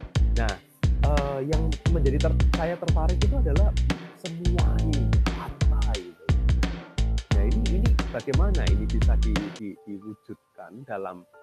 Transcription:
0.02 muted fingered electric bass stroke soft
0.15 0.45 A1 medium
0.15 kick medium
0.15 closed hi-hat medium
0.36 closed hi-hat medium
0.49 closed hi-hat loud
0.83 1.13 B1 medium
0.83 kick loud
0.83 closed hi-hat medium
1.04 kick medium
1.04 closed hi-hat soft
1.17 snare loud
1.17 snare medium
1.17 closed hi-hat medium
1.52 1.69 A1 medium
1.52 closed hi-hat medium
1.72 closed hi-hat medium
1.86 2.45 B1 loud
1.86 kick loud
1.86 closed hi-hat loud
2.06 closed hi-hat soft
2.20 closed hi-hat medium
2.40 kick medium
2.40 closed hi-hat medium
2.54 snare loud
2.54 snare medium
2.54 closed hi-hat medium
2.88 3.87 B1 medium
2.88 kick medium
2.88 closed hi-hat medium
3.09 closed hi-hat medium
3.22 kick medium
3.22 closed hi-hat loud
3.56 kick loud
3.56 closed hi-hat medium
3.77 closed hi-hat soft
3.90 snare loud
3.90 snare medium
3.90 closed hi-hat medium
4.26 closed hi-hat medium
4.45 4.57 A#1 medium
4.45 closed hi-hat medium
4.59 5.18 A1 loud
4.59 kick loud
4.59 closed hi-hat loud
4.79 closed hi-hat soft
4.93 closed hi-hat medium
5.13 kick medium
5.13 closed hi-hat medium
5.26 snare loud
5.26 snare medium
5.26 closed hi-hat medium
5.48 muted fingered electric bass stroke soft
5.61 5.91 A1 medium
5.61 kick medium
5.61 closed hi-hat medium
5.82 closed hi-hat medium
5.95 closed hi-hat loud
6.29 6.59 B1 medium
6.29 kick loud
6.29 closed hi-hat medium
6.49 kick medium
6.49 closed hi-hat soft
6.63 snare loud
6.63 snare medium
6.63 closed hi-hat medium
6.98 7.15 A1 medium
6.98 closed hi-hat medium
7.18 closed hi-hat medium
7.31 7.90 A1 loud
7.31 kick loud
7.31 closed hi-hat loud
7.51 closed hi-hat soft
7.66 closed hi-hat medium
7.86 kick medium
7.86 closed hi-hat medium
7.99 snare loud
7.99 snare medium
7.99 closed hi-hat medium
8.20 closed hi-hat soft
8.34 9.32 A1 medium
8.34 kick medium
8.34 closed hi-hat medium
8.55 closed hi-hat soft
8.67 kick medium
8.67 closed hi-hat loud
8.90 closed hi-hat soft
9.02 kick medium
9.02 closed hi-hat medium
9.23 closed hi-hat soft
9.36 snare loud
9.36 snare medium
9.36 closed hi-hat medium
9.56 closed hi-hat soft

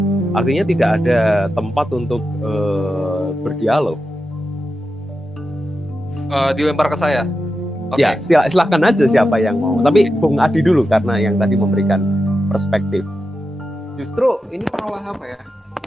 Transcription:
0.00 4.70 G2 medium
0.00 4.70 D3 medium
0.00 0.22 G3 medium
0.20 0.55 F3 medium
0.54 1.64 E3 medium
1.92 4.70 D3 medium
4.71 14.19 G2 medium
4.71 14.19 D3 medium
6.36 8.64 F3 medium
8.63 8.73 G3 medium
8.71 8.79 F3 medium
8.78 8.95 G3 medium
8.93 9.31 A#3 medium
9.30 9.49 A3 medium
9.48 9.62 A#3 medium
9.61 9.75 C4 medium
9.74 9.87 A#3 medium
9.85 9.98 D4 medium
9.97 10.12 A#3 medium
10.10 10.72 A3 medium
10.93 11.03 A3 soft
11.01 12.89 G3 medium

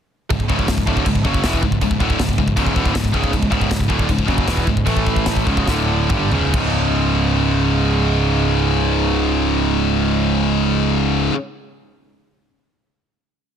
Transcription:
0.30 0.48 C#1 medium
0.30 0.46 C#2 medium
0.30 0.46 G#2 medium
0.30 kick medium
0.30 china medium
0.40 kick medium
0.48 0.67 C#1 medium
0.48 0.67 C#2 medium
0.48 0.67 G#2 medium
0.48 0.68 C#3 medium
0.48 kick medium
0.59 kick medium
0.68 0.86 C#1 medium
0.68 0.83 C#2 medium
0.68 0.83 G#2 medium
0.68 kick medium
0.68 snare loud
0.68 china medium
0.78 kick medium
0.87 1.05 D1 medium
0.87 1.05 D2 medium
0.87 1.06 A2 medium
0.87 1.06 D3 medium
0.87 kick medium
0.97 kick medium
1.06 1.23 C#1 medium
1.06 1.21 C#2 medium
1.06 1.21 G#2 medium
1.06 kick medium
1.06 china medium
1.15 kick medium
1.24 1.42 F#1 loud
1.24 1.43 F#2 loud
1.24 1.43 C#3 loud
1.24 1.44 F#3 loud
1.24 kick medium
1.34 kick loud
1.43 1.61 E1 medium
1.43 1.62 E2 loud
1.43 1.62 B2 loud
1.43 1.63 E3 loud
1.43 kick medium
1.43 snare loud
1.43 china medium
1.53 kick medium
1.63 1.80 C#1 medium
1.63 1.78 C#2 medium
1.63 1.78 G#2 medium
1.63 kick medium
1.72 kick medium
1.81 1.99 C#1 medium
1.81 1.97 C#2 medium
1.81 1.97 G#2 medium
1.81 kick medium
1.81 china medium
1.91 kick medium
2.00 2.18 D1 medium
2.00 2.19 D2 medium
2.00 2.19 A2 medium
2.00 2.19 D3 loud
2.00 kick medium
2.10 kick medium
2.19 2.37 C#1 medium
2.19 2.35 C#2 medium
2.19 2.35 G#2 medium
2.19 kick medium
2.19 snare loud
2.19 china medium
2.29 kick medium
2.38 2.56 C#1 medium
2.38 2.53 C#2 medium
2.38 2.53 G#2 medium
2.38 kick medium
2.48 kick medium
2.56 2.75 C#1 medium
2.56 2.75 C#2 loud
2.56 2.75 G#2 loud
2.56 2.76 C#3 loud
2.56 kick medium
2.56 china medium
2.67 kick medium
2.75 2.93 D1 loud
2.75 2.94 D2 loud
2.75 2.94 A2 medium
2.75 2.94 D3 loud
2.75 kick medium
2.85 kick loud
2.95 3.13 C#1 medium
2.95 3.10 C#2 medium
2.95 3.10 G#2 medium
2.95 kick medium
2.95 snare loud
2.95 china medium
3.05 kick medium
3.13 3.32 C#1 loud
3.13 3.30 C#2 medium
3.13 3.31 G#2 medium
3.13 3.32 C#3 loud
3.13 kick medium
3.24 kick medium
3.31 3.51 C#1 medium
3.31 3.47 C#2 medium
3.31 3.47 G#2 medium
3.31 kick medium
3.31 china medium
3.43 kick medium
3.50 3.69 C#1 loud
3.50 3.69 C#2 medium
3.50 3.69 G#2 medium
3.50 3.70 C#3 medium
3.50 kick medium
3.61 kick medium
3.70 3.89 C#1 medium
3.70 3.86 C#2 medium
3.70 3.86 G#2 medium
3.70 kick medium
3.70 snare loud
3.70 china medium
3.80 kick medium
3.88 4.08 D1 loud
3.88 4.08 D2 medium
3.88 4.08 A2 medium
3.88 4.08 D3 medium
3.88 kick medium
3.99 kick medium
4.08 4.27 C#1 medium
4.08 4.24 C#2 medium
4.08 4.24 G#2 medium
4.08 kick medium
4.08 china medium
4.19 kick medium
4.28 4.46 F#1 loud
4.28 4.47 F#2 medium
4.28 4.47 C#3 medium
4.28 4.47 F#3 loud
4.28 kick medium
4.38 kick loud
4.47 4.66 E1 loud
4.47 4.66 E2 loud
4.47 4.67 B2 loud
4.47 4.67 E3 loud
4.47 kick medium
4.47 snare loud
4.47 china medium
4.57 kick medium
4.67 4.86 C#1 medium
4.67 4.83 C#2 medium
4.67 4.83 G#2 medium
4.67 kick medium
4.77 kick medium
4.86 5.43 A1 medium
4.86 5.46 A2 medium
4.86 5.46 E3 loud
4.86 5.47 A3 loud
4.86 kick medium
4.86 china medium
4.97 kick medium
5.07 kick medium
5.16 kick medium
5.26 kick medium
5.26 snare loud
5.26 china medium
5.37 kick medium
5.46 5.66 C#1 loud
5.46 5.66 C#2 medium
5.46 5.66 G#2 loud
5.46 5.67 C#3 medium
5.46 kick medium
5.57 kick medium
5.66 6.07 D1 medium
5.66 6.09 D2 medium
5.66 6.09 A2 medium
5.66 6.09 D3 loud
5.66 kick medium
5.66 snare medium
6.09 6.30 G1 medium
6.09 6.30 G2 medium
6.09 6.31 D3 loud
6.09 6.31 G3 loud
6.09 kick medium
6.09 mid tom medium
6.30 6.53 C#1 medium
6.30 6.52 C#2 loud
6.30 6.53 G#2 loud
6.30 6.53 C#3 loud
6.30 floor tom medium
6.53 11.28 C#1 medium
6.53 11.31 C#2 loud
6.53 11.33 G#2 loud
6.53 11.35 C#3 loud
6.53 kick loud
6.53 crash medium

